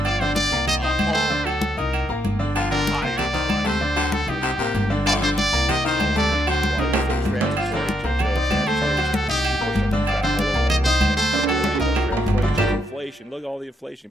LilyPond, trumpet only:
\new Staff \with { instrumentName = "Trumpet" } { \time 4/4 \key g \minor \tempo 4 = 192 d''8 c''8 d''4 ees''8 c''4 c''8~ | c''8 a'4 bes'4 r4. | f'8 bes'4 c''8 d''4. c''8~ | c''4 a'8 g'2 r8 |
d''8 c''8 d''4 ees''8 c''4 d''8~ | d''8 c''4 bes'4 r4. | f'8 bes'4 c''8 d''4. c''8~ | c''4 a'8 g'2 r8 |
d''8 c''8 d''4 ees''8 c''4 c''8~ | c''8 a'4 bes'4 r4. | g'8 r2. r8 | }